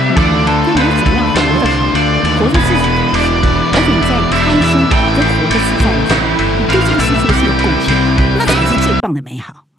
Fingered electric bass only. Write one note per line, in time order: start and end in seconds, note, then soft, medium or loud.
0.16 0.63 D2 medium
0.75 0.98 D2 medium
1.06 1.29 D2 medium
1.35 1.58 D2 medium
1.64 1.87 C2 medium
1.93 2.17 D2 medium
2.23 2.47 D#2 medium
2.54 3.01 E1 medium
3.13 3.59 E1 medium
3.72 3.95 E1 medium
4.01 4.25 E1 medium
4.31 4.54 E1 medium
4.60 4.84 E2 medium
4.91 5.38 A1 medium
5.50 5.73 A1 medium
5.80 6.03 A1 medium
6.09 6.33 A1 medium
6.39 6.62 G1 medium
6.68 6.92 A1 medium
6.98 7.22 B1 medium
7.29 7.76 C2 medium
7.87 8.34 C2 medium
8.47 8.70 C2 medium
8.77 9.00 C2 medium